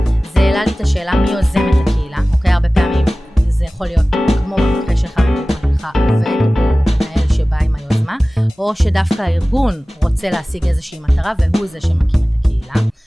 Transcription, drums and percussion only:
0.06 closed hi-hat medium
0.23 snare soft
0.36 kick medium
0.36 closed hi-hat medium
0.53 snare soft
0.66 snare medium
0.66 closed hi-hat medium
0.97 snare soft
0.97 closed hi-hat medium
1.26 closed hi-hat loud
1.42 kick medium
1.42 snare soft
1.57 closed hi-hat medium
1.72 kick loud
1.72 snare soft
1.72 closed hi-hat medium
1.87 snare loud
1.87 closed hi-hat medium
2.16 open hi-hat medium
2.33 kick medium
2.33 closed hi-hat soft
2.46 kick loud
2.46 closed hi-hat medium
2.76 kick medium
2.76 closed hi-hat medium
2.92 snare soft
3.06 snare medium
3.06 closed hi-hat medium
3.37 kick medium
3.37 closed hi-hat medium
3.67 closed hi-hat loud
3.84 snare soft
3.97 kick medium
3.97 closed hi-hat medium
4.28 snare loud
4.28 closed hi-hat medium
4.58 snare soft
4.58 open hi-hat medium
4.75 closed hi-hat soft
4.89 closed hi-hat medium
5.05 snare soft
5.18 kick medium
5.18 closed hi-hat medium
5.35 snare soft
5.49 snare medium
5.49 closed hi-hat medium
5.79 snare soft
5.79 closed hi-hat medium
6.86 snare medium
7.00 snare loud
7.16 snare medium
7.30 kick loud
7.30 closed hi-hat medium
7.60 kick medium
7.60 closed hi-hat medium
7.77 snare soft
7.90 snare medium
7.90 closed hi-hat medium
8.20 kick medium
8.20 closed hi-hat medium
8.50 closed hi-hat medium
8.67 snare soft
8.80 kick medium
8.80 closed hi-hat medium
8.96 closed hi-hat medium
9.11 snare loud
9.11 closed hi-hat medium
9.41 snare soft
9.41 closed hi-hat medium
9.57 closed hi-hat soft
9.71 closed hi-hat medium
9.88 snare soft
10.02 kick medium
10.02 closed hi-hat medium
10.18 snare soft
10.32 snare medium
10.32 closed hi-hat medium
10.62 snare soft
10.62 closed hi-hat medium
10.92 closed hi-hat medium
11.08 kick medium
11.08 snare soft
11.23 closed hi-hat medium
11.39 kick medium
11.39 closed hi-hat medium
11.54 snare loud
11.54 closed hi-hat medium
11.84 closed hi-hat medium
12.01 kick medium
12.14 kick loud
12.14 closed hi-hat medium
12.44 kick medium
12.44 closed hi-hat medium
12.61 snare soft
12.75 snare medium
12.75 closed hi-hat medium

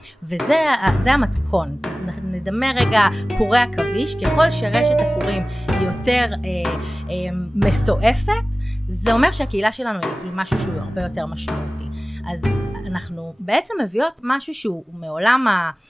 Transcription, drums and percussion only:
0.40 darbuka tek medium
0.40 frame drum medium
0.87 frame drum medium
0.87 darbuka dum medium
1.84 darbuka tek medium
1.84 frame drum medium
2.33 darbuka ka soft
2.79 frame drum medium
2.79 darbuka dum loud
4.24 darbuka tek medium
4.24 frame drum medium
5.21 frame drum medium
5.68 darbuka dum medium
5.68 frame drum medium
6.65 darbuka tek medium
6.65 frame drum medium
7.14 darbuka ka soft
7.62 darbuka dum medium
7.62 frame drum medium
8.10 darbuka ka soft
9.06 darbuka tek medium
9.06 frame drum medium
9.55 darbuka ka soft
10.03 darbuka tek medium
10.03 frame drum medium
10.52 frame drum loud
10.52 darbuka dum medium
11.01 darbuka ka soft
11.48 darbuka tek medium
11.48 frame drum medium
11.97 darbuka ka soft
12.20 darbuka ka soft
12.43 darbuka dum medium
12.43 frame drum medium

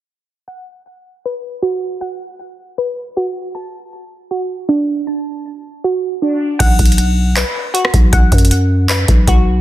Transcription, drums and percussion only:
6.60 kick loud
6.60 closed hi-hat medium
6.60 crash loud
6.79 kick loud
6.79 closed hi-hat medium
6.85 closed hi-hat medium
6.92 closed hi-hat soft
6.98 closed hi-hat medium
7.36 cross-stick medium
7.36 clap loud
7.36 closed hi-hat medium
7.75 closed hi-hat medium
7.85 cross-stick loud
7.94 kick loud
7.94 closed hi-hat medium
8.13 kick loud
8.13 closed hi-hat medium
8.32 kick loud
8.32 closed hi-hat medium
8.38 closed hi-hat medium
8.45 closed hi-hat medium
8.51 closed hi-hat medium
8.89 clap loud
8.89 closed hi-hat medium
9.08 kick loud
9.08 closed hi-hat medium
9.27 kick loud
9.27 closed hi-hat medium

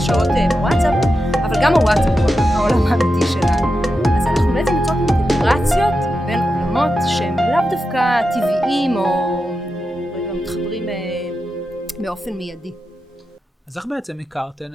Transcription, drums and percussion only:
0.09 kick medium
0.09 closed hi-hat medium
0.14 closed hi-hat medium
0.20 closed hi-hat medium
0.25 closed hi-hat soft
0.50 cross-stick loud
0.50 closed hi-hat medium
0.71 kick loud
0.71 closed hi-hat medium
1.03 kick loud
1.03 closed hi-hat medium
1.34 cross-stick loud
1.34 closed hi-hat medium
1.54 closed hi-hat medium
1.75 kick loud
1.75 closed hi-hat soft
1.81 closed hi-hat medium
1.86 closed hi-hat medium
1.91 closed hi-hat medium
1.96 kick medium
1.96 closed hi-hat medium
2.07 kick medium
2.17 kick medium
2.17 open hi-hat medium
2.28 snare loud
2.38 kick loud
2.38 crash medium
2.69 kick loud
2.69 closed hi-hat medium
3.00 cross-stick loud
3.00 closed hi-hat medium
3.21 snare loud
3.21 closed hi-hat medium
3.42 kick medium
3.42 closed hi-hat medium
3.48 closed hi-hat medium
3.53 closed hi-hat medium
3.58 closed hi-hat soft
3.84 cross-stick loud
3.84 closed hi-hat medium
4.05 kick loud
4.05 closed hi-hat medium
4.36 kick loud
4.36 closed hi-hat medium
4.67 cross-stick loud
4.67 closed hi-hat medium
4.88 closed hi-hat medium
5.08 kick medium
5.08 closed hi-hat medium
5.30 snare loud
5.30 closed hi-hat medium
5.41 kick loud
5.50 cross-stick medium
5.50 closed hi-hat medium

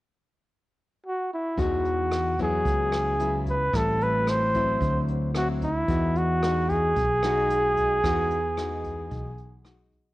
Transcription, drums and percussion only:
1.57 kick medium
1.57 closed hi-hat soft
1.85 closed hi-hat soft
2.11 cross-stick medium
2.11 closed hi-hat soft
2.38 kick soft
2.38 closed hi-hat soft
2.65 kick medium
2.65 closed hi-hat soft
2.92 cross-stick medium
2.92 closed hi-hat soft
3.19 closed hi-hat soft
3.46 kick soft
3.46 closed hi-hat soft
3.73 kick medium
3.73 cross-stick medium
3.73 closed hi-hat soft
4.01 closed hi-hat soft
4.27 cross-stick medium
4.27 closed hi-hat soft
4.54 kick soft
4.54 closed hi-hat soft
4.81 kick medium
4.81 closed hi-hat soft
5.08 closed hi-hat soft
5.34 cross-stick medium
5.34 closed hi-hat soft
5.61 kick soft
5.61 closed hi-hat soft
5.88 kick medium
5.88 closed hi-hat soft
6.15 closed hi-hat soft
6.43 cross-stick medium
6.43 closed hi-hat soft
6.69 kick soft
6.69 closed hi-hat soft
6.96 kick medium
6.96 closed hi-hat soft
7.23 cross-stick medium
7.23 closed hi-hat soft
7.50 closed hi-hat soft
7.77 kick soft
7.77 closed hi-hat soft
8.04 kick medium
8.04 cross-stick medium
8.04 closed hi-hat soft
8.30 closed hi-hat soft
8.57 cross-stick medium
8.57 closed hi-hat soft
8.84 kick soft
8.84 closed hi-hat soft
9.11 kick medium
9.11 closed hi-hat soft
9.38 closed hi-hat soft
9.65 cross-stick medium
9.65 closed hi-hat soft
9.92 kick soft
9.92 closed hi-hat soft

